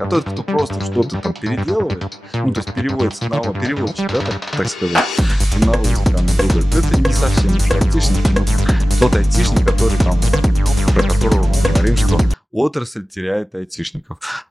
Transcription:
0.04 acid bass G2
0.15 acid bass D3, snare, tambourine
0.26 acid bass G2, snare
0.36 acid bass G3, tambourine
0.48 acid bass G3
0.58 acid bass G2, tambourine
0.70 acid bass G2, snare
0.80 acid bass G2, tambourine
0.92 snare
1.02 acid bass D3, tambourine
1.14 acid bass G2, snare
1.24 acid bass G3, tambourine
1.36 closed hi-hat
1.46 acid bass A2, tambourine
1.57 acid bass G2, snare
1.68 acid bass G2, tambourine
1.79 acid bass G2
1.90 acid bass G2, tambourine
2.01 acid bass G2, closed hi-hat
2.12 tambourine
2.34 acid bass A#2, tambourine
2.45 acid bass G2
2.55 acid bass G2, tambourine
2.67 acid bass G2, tambourine
2.77 acid bass G2
2.89 acid bass G2, tambourine
2.99 acid bass G2, tambourine
3.11 closed hi-hat
3.21 acid bass A#2, tambourine
3.33 acid bass D3
3.43 acid bass G2, tambourine
3.54 acid bass G2
3.65 acid bass D3, snare, tambourine
3.76 acid bass G2, snare
3.87 acid bass G3, tambourine
3.98 acid bass G3
4.09 acid bass G2, snare, tambourine
4.15 snare, tambourine
4.20 acid bass G2, snare, tambourine
4.26 snare, tambourine
4.31 acid bass G2, snare, tambourine, reverse cymbal
4.42 snare, tambourine
4.47 snare, tambourine
4.53 acid bass D3, snare, tambourine
4.64 acid bass A#2
4.97 clap
5.18 synth drone G2 D3, acid bass G2, kick, closed hi-hat, crash, tambourine
5.30 acid bass G2, closed hi-hat
5.40 sub bass G1, acid bass G2, open hi-hat, ride, tambourine
5.52 sub bass G1, acid bass G2, closed hi-hat
5.62 kick, snare, closed hi-hat, tambourine
5.74 cross-stick, closed hi-hat
5.84 sub bass G1, acid bass A#2, open hi-hat, ride, tambourine
5.95 sub bass G1, acid bass G2, closed hi-hat
6.06 kick, closed hi-hat, tambourine
6.17 acid bass G2, closed hi-hat
6.28 sub bass G1, acid bass G2, open hi-hat, ride, tambourine
6.39 sub bass G1, acid bass G2, cross-stick, snare, open hi-hat
6.50 acid bass G2, kick, snare, closed hi-hat, tambourine
6.61 closed hi-hat
6.72 sub bass G1, acid bass A#2, open hi-hat, ride, tambourine
6.83 sub bass G1, acid bass D3, closed hi-hat
6.94 acid bass G2, kick, closed hi-hat, tambourine
7.05 acid bass G2, cross-stick, closed hi-hat
7.15 sub bass G1, acid bass D3, snare, open hi-hat, ride, tambourine
7.27 sub bass G1, acid bass G2, snare, open hi-hat
7.37 acid bass G3, kick, snare, closed hi-hat, tambourine
7.49 acid bass G3, closed hi-hat
7.59 sub bass G1, acid bass G2, open hi-hat, ride, tambourine
7.71 sub bass G1, acid bass G2, cross-stick, snare, closed hi-hat
7.81 kick, closed hi-hat, tambourine
7.93 snare, closed hi-hat
8.03 sub bass G1, acid bass D3, open hi-hat, ride, tambourine
8.14 sub bass G1, acid bass G2, snare, closed hi-hat
8.25 acid bass G3, kick, snare, closed hi-hat, tambourine
8.36 cross-stick, closed hi-hat
8.47 sub bass G1, acid bass A2, open hi-hat, ride, tambourine
8.58 sub bass G1, acid bass G2, snare, closed hi-hat
8.69 acid bass G2, kick, closed hi-hat, tambourine
8.80 acid bass G2, closed hi-hat
8.91 sub bass G1, acid bass G2, open hi-hat, ride, tambourine
9.02 sub bass G1, acid bass G2, cross-stick, closed hi-hat
9.13 kick, snare, closed hi-hat, tambourine
9.24 closed hi-hat
9.34 sub bass G1, acid bass A#2, open hi-hat, ride, tambourine
9.46 sub bass G1, acid bass G2, closed hi-hat
9.56 kick, closed hi-hat, tambourine
9.68 acid bass G2, cross-stick, closed hi-hat
9.78 sub bass G1, acid bass G2, open hi-hat, ride, tambourine
9.90 sub bass G1, acid bass G2, snare, open hi-hat
10.00 acid bass G2, kick, snare, closed hi-hat, tambourine
10.12 closed hi-hat
10.22 sub bass G1, acid bass A#2, open hi-hat, ride, tambourine
10.33 sub bass G1, acid bass D3, cross-stick, closed hi-hat
10.44 acid bass G2, kick, closed hi-hat, tambourine
10.55 acid bass G2, closed hi-hat
10.66 sub bass G1, acid bass D3, snare, open hi-hat, ride, tambourine
10.77 sub bass G1, acid bass G2, snare, open hi-hat
10.88 acid bass G3, kick, snare, closed hi-hat, tambourine
10.99 acid bass G3, cross-stick, closed hi-hat
11.10 sub bass G1, acid bass G2, open hi-hat, ride, tambourine
11.21 sub bass G1, acid bass G2, snare, closed hi-hat
11.32 acid bass G2, kick, closed hi-hat, tambourine
11.43 snare, closed hi-hat
11.53 sub bass G1, acid bass D3, open hi-hat, ride, tambourine
11.65 sub bass G1, acid bass G2, cross-stick, snare, closed hi-hat
11.75 acid bass G3, kick, snare, closed hi-hat, tambourine
11.87 closed hi-hat
11.97 sub bass G1, acid bass A2, open hi-hat, ride, tambourine
12.09 sub bass G1, acid bass G2, closed hi-hat
12.19 acid bass G2, kick, closed hi-hat, tambourine
12.30 acid bass G2, closed hi-hat

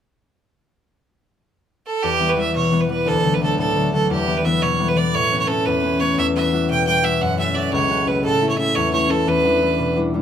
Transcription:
1.87 fiddle A4
2.03 harp E2, fiddle G4
2.20 harp E3 G3 B3
2.28 fiddle B4 C#5
2.36 harp E3 G3 B3, fiddle E5
2.55 harp B2, fiddle C#5
2.71 harp E3 G3 B3
2.81 fiddle B4
2.89 harp E3 G3 B3, fiddle B4
3.06 harp D2, fiddle A4
3.24 harp D3 F#3 A3
3.34 fiddle B4
3.41 harp D3 F#3 A3, fiddle A4
3.58 harp A2, fiddle A4
3.75 harp D3 F#3 A3
3.93 harp D3 F#3 A3, fiddle A4
4.10 harp E2, fiddle G4
4.27 harp E3 G3 B3
4.37 fiddle B4
4.45 harp E3 G3 B3, fiddle E5
4.62 harp B2, fiddle C#5
4.79 harp E3 G3 B3
4.88 fiddle B4
4.96 harp E3 G3 B3, fiddle D5
5.14 harp A2, fiddle C#5
5.31 harp A3 B3 C#4
5.39 fiddle C#5
5.48 harp A3 B3 C#4, fiddle A4
5.65 harp E2, fiddle B4
5.83 harp A3 B3 C#4
6.00 harp A3 B3 C#4, fiddle C#5
6.18 harp E2, fiddle E5
6.35 harp G3 E4 F#4, fiddle E5
6.52 harp G3 E4 F#4
6.70 harp B2, fiddle G5
6.87 harp G3 E4 F#4, fiddle G5
7.03 harp G3 E4 F#4, fiddle E5
7.21 harp F#2, fiddle F#5
7.38 harp A3 C#4 F#4, fiddle E5
7.55 harp A3 C#4 F#4, fiddle D5
7.72 harp C#2, fiddle C#5
7.89 harp A3 C#4 F#4
8.07 harp A3 C#4 F#4, fiddle B4
8.24 harp A2, fiddle A4
8.41 harp A3 C#4 E4
8.49 fiddle C#5
8.58 harp A3 C#4 E4, fiddle E5
8.75 harp E2, fiddle C#5
8.93 harp A3 C#4 E4, fiddle C#5
9.10 harp A3 C#4 E4, fiddle A4
9.27 harp E2, fiddle B4
9.44 harp G3 D4 E4
9.62 harp G3 D4 E4
9.79 harp B2
9.96 harp G3 D4 E4
10.14 harp G3 D4 E4

